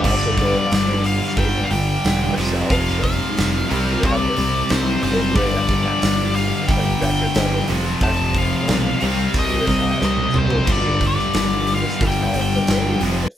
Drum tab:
CC |x---------------|----------------|----------------|----------------|
HH |--o-o-o-o-o-o-o-|o-o-o-o-o-o-o-o-|o-o-o-o-o-o-o-o-|o-o-o-o-o-o-----|
SD |--o-o-------o---|--o-o-------o---|--o-o-------o---|----o-------o---|
T1 |----------------|----------------|----------------|-------------o--|
T2 |----------------|----------------|----------------|--------------o-|
FT |----------------|----------------|----------------|---------------o|
BD |o-o-----o-------|o-o-----o-------|o-o-----o-------|o-o-----o-o-----|

CC |x---------------|
HH |--o-o-o-o-o-o-o-|
SD |--ooo-------o---|
T1 |----------------|
T2 |----------------|
FT |----------------|
BD |o-o-----o-------|